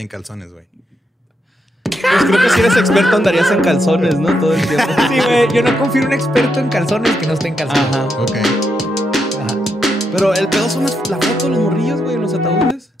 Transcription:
1.86 4.61 F#3 medium
1.86 4.61 F4 medium
1.86 4.61 G#4 medium
1.86 4.61 A#4 medium
1.86 7.37 C#5 medium
1.86 kick loud
2.03 closed hi-hat medium
2.20 snare loud
2.20 closed hi-hat medium
2.38 closed hi-hat medium
2.55 closed hi-hat medium
2.72 kick medium
2.72 closed hi-hat medium
2.90 snare loud
2.90 closed hi-hat medium
3.07 closed hi-hat medium
3.25 kick loud
3.42 closed hi-hat medium
3.59 snare loud
3.59 closed hi-hat medium
3.76 closed hi-hat medium
3.94 closed hi-hat medium
4.11 kick loud
4.11 closed hi-hat medium
4.29 snare loud
4.29 closed hi-hat medium
4.46 closed hi-hat medium
4.63 7.38 D3 medium
4.63 7.38 E4 medium
4.63 7.38 F#4 medium
4.63 7.38 A4 medium
4.63 kick loud
4.63 closed hi-hat medium
4.81 closed hi-hat medium
4.98 snare loud
4.98 closed hi-hat medium
5.15 closed hi-hat medium
5.33 closed hi-hat medium
5.50 kick loud
5.50 closed hi-hat medium
5.67 snare loud
5.67 closed hi-hat medium
5.85 closed hi-hat medium
6.02 kick loud
6.02 closed hi-hat medium
6.19 closed hi-hat medium
6.37 snare loud
6.37 closed hi-hat medium
6.54 closed hi-hat medium
6.71 closed hi-hat medium
6.89 kick loud
6.89 closed hi-hat medium
7.06 snare loud
7.06 closed hi-hat medium
7.23 closed hi-hat medium
7.41 9.98 G#3 medium
7.41 9.98 D#4 medium
7.41 9.98 G4 medium
7.41 9.98 A#4 medium
7.41 9.98 C5 medium
7.41 kick loud
7.41 closed hi-hat medium
7.58 closed hi-hat medium
7.75 snare loud
7.75 closed hi-hat medium
7.93 closed hi-hat medium
8.10 closed hi-hat medium
8.28 kick loud
8.28 closed hi-hat medium
8.45 snare loud
8.45 closed hi-hat medium
8.62 closed hi-hat medium
8.80 kick loud
8.80 closed hi-hat medium
8.97 closed hi-hat medium
9.14 snare loud
9.14 closed hi-hat medium
9.31 closed hi-hat medium
9.49 closed hi-hat medium
9.66 kick medium
9.66 closed hi-hat medium
9.84 snare loud
9.84 closed hi-hat medium
10.01 12.71 E3 medium
10.01 12.71 D#4 medium
10.01 12.71 F#4 medium
10.01 12.71 G#4 medium
10.01 12.71 B4 medium
10.01 closed hi-hat medium
10.18 kick loud
10.18 closed hi-hat medium
10.36 closed hi-hat medium
10.53 snare loud
10.53 closed hi-hat medium
10.70 closed hi-hat medium
10.88 closed hi-hat medium
11.05 kick medium
11.05 closed hi-hat medium
11.22 snare loud
11.22 closed hi-hat medium
11.40 closed hi-hat medium
12.26 swell medium
12.61 high tom medium

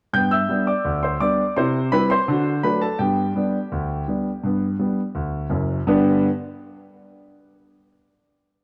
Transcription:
0.13 0.44 G2 medium
0.13 0.35 B3 soft
0.13 0.31 G5 medium
0.13 0.32 G6 medium
0.31 0.65 E5 medium
0.31 0.65 E6 medium
0.49 0.69 G3 soft
0.49 0.69 B3 soft
0.49 0.69 D4 soft
0.67 1.01 D5 soft
0.67 1.01 D6 medium
0.85 1.15 D2 medium
1.03 1.20 C5 medium
1.03 1.21 C6 medium
1.20 1.40 G3 soft
1.20 1.40 B3 soft
1.20 1.41 D4 soft
1.20 1.54 D5 medium
1.20 1.49 D6 medium
1.57 1.87 C3 medium
1.57 1.78 E4 soft
1.57 1.90 C5 medium
1.57 1.85 C6 medium
1.92 2.12 G3 medium
1.92 2.12 C4 medium
1.92 2.12 E4 medium
1.92 2.09 B4 medium
1.92 2.10 B5 loud
2.10 2.61 C5 medium
2.10 2.53 C6 medium
2.28 2.58 D3 medium
2.28 2.49 F#4 soft
2.63 2.83 F#3 soft
2.63 2.84 A3 soft
2.63 2.84 D4 soft
2.63 2.81 B4 medium
2.63 2.81 B5 medium
2.81 2.99 A4 medium
2.81 2.99 A5 medium
2.99 3.30 G2 medium
2.99 3.20 B3 soft
2.99 5.11 G4 medium
2.99 4.71 G5 medium
3.35 3.55 G3 soft
3.35 3.56 B3 soft
3.35 3.56 D4 soft
3.72 4.02 D2 medium
4.08 4.27 G3 soft
4.08 4.28 B3 soft
4.08 4.28 D4 soft
4.43 4.74 G2 medium
4.43 4.65 B3 soft
4.79 4.99 G3 soft
4.79 4.99 B3 soft
4.79 5.00 D4 soft
5.15 5.45 D2 medium
5.50 5.79 F#1 medium
5.50 5.79 F#2 medium
5.87 6.27 G2 medium
5.87 6.27 D3 medium
5.87 6.27 B3 medium
5.87 6.27 D4 medium
5.87 6.27 G4 medium
5.87 6.27 B4 medium

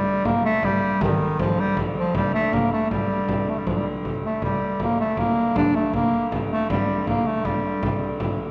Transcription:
0.00 4.04 G2 medium
0.00 4.04 D3 medium
0.00 0.27 G3 medium
0.25 0.45 A#3 medium
0.25 frame drum medium
0.45 0.66 A3 medium
0.45 frame drum soft
0.63 1.04 G3 medium
0.63 frame drum medium
0.83 frame drum soft
1.01 1.42 D#3 medium
1.01 frame drum medium
1.39 1.62 F3 medium
1.39 frame drum medium
1.58 1.78 G3 medium
1.58 frame drum soft
1.77 frame drum medium
1.99 2.15 F3 medium
2.15 2.33 G3 medium
2.15 frame drum medium
2.34 2.55 A3 medium
2.53 2.72 A#3 medium
2.53 frame drum medium
2.72 2.90 A3 medium
2.72 frame drum soft
2.91 3.51 G3 medium
2.91 frame drum medium
3.10 frame drum soft
3.29 frame drum medium
3.49 3.60 A3 medium
3.58 3.69 G3 medium
3.67 3.79 F3 medium
3.67 frame drum medium
3.78 3.86 G3 medium
4.04 8.51 G2 medium
4.04 8.51 D3 medium
4.04 frame drum medium
4.24 4.42 A3 medium
4.24 frame drum soft
4.42 4.79 G3 medium
4.42 frame drum medium
4.80 4.99 A#3 medium
4.80 frame drum medium
4.99 5.20 A3 medium
4.99 frame drum soft
5.17 5.56 A#3 medium
5.17 frame drum medium
5.36 frame drum soft
5.56 5.77 D4 medium
5.56 frame drum medium
5.75 5.94 A3 medium
5.93 6.30 A#3 medium
5.93 frame drum medium
6.13 frame drum soft
6.32 frame drum medium
6.51 6.69 A3 medium
6.51 frame drum soft
6.70 7.05 G3 medium
6.70 frame drum medium
7.07 7.28 A#3 medium
7.07 frame drum medium
7.26 7.47 A3 medium
7.26 frame drum soft
7.45 8.21 G3 medium
7.45 frame drum medium
7.63 frame drum soft
7.83 frame drum medium
8.20 frame drum medium
8.40 frame drum soft

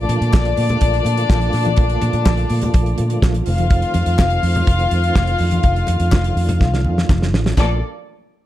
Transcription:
0.00 3.44 D3 medium
0.00 7.54 F3 medium
0.00 3.44 A3 medium
0.00 3.44 A#3 medium
0.00 3.19 D4 medium
0.00 7.54 F4 medium
0.00 3.18 D5 loud
0.09 0.18 A#2 medium
0.09 closed hi-hat medium
0.09 muted conga medium
0.21 0.30 A#2 loud
0.21 closed hi-hat soft
0.33 0.52 A#1 loud
0.33 kick loud
0.33 snare loud
0.33 clap loud
0.33 high conga medium
0.45 closed hi-hat soft
0.57 0.76 A#2 loud
0.57 open hi-hat medium
0.69 closed hi-hat medium
0.69 low conga medium
0.81 0.99 A#1 medium
0.81 kick medium
0.81 closed hi-hat medium
0.81 muted conga medium
0.94 closed hi-hat soft
1.05 1.23 A#2 loud
1.05 closed hi-hat medium
1.05 muted conga soft
1.18 closed hi-hat soft
1.30 1.48 A#1 loud
1.30 kick loud
1.30 snare loud
1.30 clap medium
1.30 high conga medium
1.42 closed hi-hat soft
1.53 1.79 A#2 medium
1.53 snare soft
1.53 open hi-hat medium
1.65 closed hi-hat medium
1.65 high conga medium
1.76 1.96 A#1 loud
1.76 kick loud
1.76 closed hi-hat medium
1.76 muted conga medium
1.90 closed hi-hat soft
2.01 2.11 A#2 loud
2.01 closed hi-hat medium
2.01 muted conga medium
2.13 2.23 A#2 loud
2.13 closed hi-hat soft
2.26 2.44 A#1 loud
2.26 kick loud
2.26 snare loud
2.26 clap loud
2.26 high conga medium
2.37 closed hi-hat soft
2.50 2.68 A#2 medium
2.50 open hi-hat medium
2.62 closed hi-hat medium
2.62 low conga medium
2.74 2.92 A#1 medium
2.74 kick loud
2.74 closed hi-hat medium
2.74 muted conga medium
2.86 closed hi-hat soft
2.98 3.17 A#2 medium
2.98 closed hi-hat medium
2.98 muted conga soft
3.10 closed hi-hat soft
3.22 3.40 A#1 loud
3.22 kick loud
3.22 snare loud
3.22 clap medium
3.22 high conga medium
3.34 closed hi-hat soft
3.46 3.83 F1 loud
3.46 7.54 D#3 medium
3.46 7.54 A3 medium
3.46 5.39 C4 medium
3.46 7.05 F4 medium
3.46 7.05 F5 loud
3.46 open hi-hat medium
3.58 closed hi-hat medium
3.58 high conga medium
3.70 kick loud
3.70 closed hi-hat medium
3.70 muted conga medium
3.82 closed hi-hat soft
3.94 4.04 F2 medium
3.94 closed hi-hat medium
3.94 muted conga medium
4.06 4.16 F2 loud
4.06 closed hi-hat soft
4.19 4.37 F1 loud
4.19 kick loud
4.19 snare loud
4.19 clap loud
4.19 high conga medium
4.30 closed hi-hat soft
4.43 4.61 F2 medium
4.43 open hi-hat medium
4.55 closed hi-hat soft
4.55 low conga medium
4.67 4.85 F1 loud
4.67 kick loud
4.67 closed hi-hat medium
4.67 muted conga medium
4.79 closed hi-hat soft
4.91 5.10 F2 loud
4.91 closed hi-hat medium
5.04 closed hi-hat soft
5.15 5.34 F1 loud
5.15 kick loud
5.15 snare loud
5.15 clap medium
5.15 high conga medium
5.27 closed hi-hat soft
5.38 5.58 F2 medium
5.38 7.56 D4 medium
5.38 open hi-hat medium
5.51 closed hi-hat medium
5.51 high conga medium
5.63 5.82 F1 loud
5.63 kick loud
5.63 closed hi-hat medium
5.63 muted conga medium
5.76 closed hi-hat soft
5.87 5.97 F2 medium
5.87 closed hi-hat medium
5.87 muted conga medium
6.00 6.09 F2 medium
6.00 closed hi-hat medium
6.12 6.30 F1 medium
6.12 kick loud
6.12 snare loud
6.12 clap loud
6.12 high conga medium
6.24 closed hi-hat medium
6.36 6.62 F2 medium
6.36 open hi-hat medium
6.49 closed hi-hat medium
6.49 low conga medium
6.61 6.86 C2 medium
6.61 kick medium
6.61 snare medium
6.61 muted conga soft
6.74 snare medium
6.84 7.03 F2 loud
6.84 muted conga soft
6.98 snare medium
7.09 7.34 F1 medium
7.09 kick loud
7.09 snare medium
7.09 clap medium
7.09 high conga medium
7.22 snare medium
7.34 7.51 A1 medium
7.34 snare loud
7.46 snare loud
7.46 high conga medium
7.57 7.80 A#1 medium
7.57 7.80 A#2 medium
7.57 7.80 F3 medium
7.57 7.80 A3 medium
7.57 7.80 A#3 medium
7.57 7.80 D4 medium
7.57 7.80 F4 medium
7.57 7.80 A4 medium
7.57 7.80 D5 medium
7.57 kick loud
7.57 snare medium
7.57 clap medium
7.57 china medium
7.57 muted conga medium

